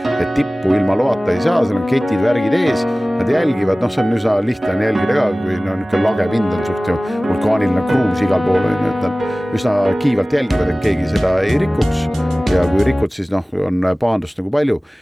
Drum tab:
HH |----------------|----------------|----------------|----------------|
SD |----------------|----------------|----------------|----------------|
FT |----------------|----------------|----------------|----------------|
BD |----------------|----------------|----------------|----------------|

HH |x-x-x-x-x-xxxxx-|
SD |----o-------o---|
FT |------o------o--|
BD |o---o---o---o---|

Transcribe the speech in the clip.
et tippu ilma loata ei saa, seal on ketid, värgid ees, nad jälgivad, noh, see on üsna lihtne on jälgida ka, kui no niisugune lage pind on suht vulkaaniline kruus igal pool on ju, et nad üsna kiivalt jälgivad, et keegi seda ei rikuks ja kui rikud, siis noh, on pahandust nagu palju